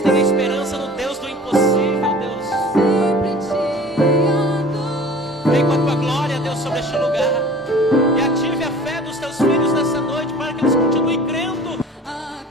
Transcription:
\new Staff \with { instrumentName = "Felt piano" } { \time 4/4 \key d \dorian \tempo 4 = 61 << { r4. g''8 a''8 g''8 f''8 d''8 | r2 r8 f''16 e''16 d''16 c''8 a'16~ | a'16 r2. r8. | } \\ { <g d' f' a' c''>4~ <g d' f' a' c''>16 r16 <g d' f' a' c''>4 r16 <g d' f' a' b'>4 r16 | <d d' e' f' c''>4~ <d d' e' f' c''>16 r16 <d d' e' f' b'>4 r4. | <c c' d' e' b'>4~ <c c' d' e' b'>16 r16 <c c' d' e' g'>4 r16 <c c' d' e' bes' b'>4 r16 | } >> }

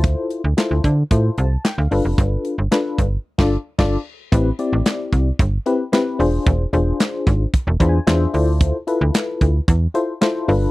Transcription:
<<
  \new Staff \with { instrumentName = "FM electric piano" } { \time 4/4 \key a \minor \tempo 4 = 112 << { r2 r8 a''8 g''16 f''8 r16 | r1 | r1 | r2 \tuplet 3/2 { r8. b''16 gis''8 } e''8 d''8 |
r1 | } \\ { <e' f' a' c''>8. r16 <e' f' a' c''>8. r16 <e' f' a' c''>8. r8. <d' f' a' b'>8~ | <d' f' a' b'>8. r16 <d' f' a' b'>8. r8 <d' f' a' d''>8 r16 <d' f' a' d''>8 r8 | <c' e' g' b'>16 r16 <c' e' g' d''>4~ <c' e' g' d''>16 r8. <c' e' g' b'>16 r16 <c' e' g' b'>8 <d' f' gis' c''>8~ | <d' f' gis' c''>16 r16 <d' f' gis' c''>4~ <d' f' gis' c''>16 r8. <d' f' gis' c''>16 r16 <d' f' gis' c''>8 <e' f' a' c''>8~ |
<e' f' a' c''>16 r16 <e' f' a' b'>4~ <e' f' a' b'>16 r8. <e' f' a' c''>16 r16 <e' f' a' c''>8 <d' f' a' b'>8 | } >> }
  \new Staff \with { instrumentName = "FM bass" } { \clef bass \time 4/4 \key a \minor d,8 r16 d,16 r16 d,16 d8 a,8 c,8 r16 d,16 g,,16 f,,16 | g,,8 r16 g,,16 r8 g,,8 r16 g,,8 r16 g,,8 r8 | a,,8 r16 a,,16 r8 c,8 g,,8 r4 e,,8 | e,,8 e,,8 r8 gis,,8 r16 e,,16 e,8 e,8 d,8~ |
d,8 r16 d,16 r8 d,8 e,8 r4 g,,8 | }
  \new DrumStaff \with { instrumentName = "Drums" } \drummode { \time 4/4 <hh bd>8 hh8 <hc hh sn>8 <hh bd>8 <hh bd>8 hh8 <hc hh sn>8 hho8 | <hh bd>8 hh8 <hc hh sn>8 <hh bd>8 r16 <cymc bd sn>8. <cymc bd sn>4 | <hh bd>8 hh8 <hc hh sn>8 <hh bd>8 <hh bd>8 hh8 <hc hh sn>8 hho8 | <hh bd>8 hh8 <hc hh sn>8 <hh bd>8 <hh bd>8 <hh bd>8 <hc hh sn>8 hho8 |
<hh bd>8 hh8 <hc hh sn>8 <hh bd>8 <hh bd>8 hh8 <hc hh sn>8 hho8 | }
>>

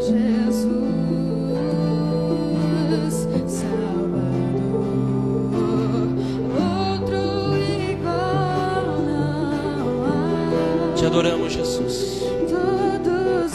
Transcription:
\new Staff \with { instrumentName = "Felt piano" } { \time 4/4 \key e \phrygian \tempo 4 = 72 << { r8 b'8 r2. | r8 a'8 r2. | r8 b'8 r2. | r8 b'8 r2. | } \\ { a,16 a'8 e'16 e16 e'16 a'16 b'16 e16 a'16 b'16 e'16 e16 e'16 a'16 b'16 | f,16 g'8 f'16 c16 f'16 g'16 a'16 c16 g'16 a'16 f'16 c16 f'16 g'16 a'16 | g,16 g'8 e'16 d16 e'16 g'16 b'16 d16 g'16 b'16 e'16 d16 e'16 g'16 b'16 | e,16 g'8 e'16 b,16 e'16 g'16 b'16 b,16 g'16 b'16 e'16 b,16 e'16 g'16 b'16 | } >> }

